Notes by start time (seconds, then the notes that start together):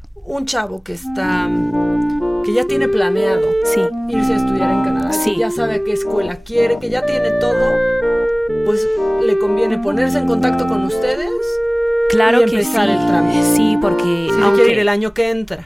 1.03 C4
1.23 A#1 D4
1.72 F3 A#3 D4
2.19 F3 A#3 D4 F4
2.68 A#1 G4
3.14 G3 A#3 D#4 A4
3.62 G3 A#3 D#4 A#4
3.90 A#3
4.12 C2 C4
4.59 G3 C4 D#4
5.06 G3 C4 D#4
5.34 F4
5.56 D#2 G4
6.04 G3 A#3 D#4
6.54 G1 G3 A#3 D#4
6.80 A1
7.02 A#1 D5
7.51 F3 A#3 D4 C5
8.00 F3 A#3 D4 A#4
8.48 D#2 A4
8.96 G3 A#3 D#4 G4
9.45 G3 A#3 D#4
9.70 A#3
9.86 D4
9.93 F2 C4
10.40 F3 A3 C4
10.89 F3 A3 C4 A4
11.16 F4
11.38 A#4
12.62 C4 D#4
12.84 A#1 D4 F4
13.33 F3 A#3 D4 F4
13.81 F3 A#3 D4 F4 A#4
14.27 A#1 G4 A#4